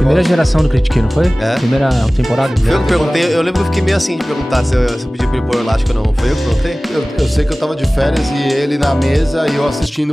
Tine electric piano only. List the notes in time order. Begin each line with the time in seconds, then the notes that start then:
Already playing: B3 D4 E4 G4 B4
0.90 C4 D4 E4 F#4 B4
2.73 C4 D4 E4 F#4 B4
3.54 B3 D4 E4 G4 B4
4.19 B3 D4 E4 G4 B4
5.19 B3 D4 E4 G4 B4
6.17 C4 D4 E4 F#4 C5
8.01 C4 D4 E4 F#4 B4
8.82 B3 D4 E4 G4 B4
9.47 B3 D4 E4 G4 B4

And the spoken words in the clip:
Primeira geração do Critique, não foi? É. Primeira temporada? Foi eu que temporada. perguntei, eu lembro que eu fiquei meio assim de perguntar se eu, se eu pedi pra ele pôr o elástico ou não. Foi eu que perguntei? Eu, eu sei que eu tava de férias e ele na mesa e eu assistindo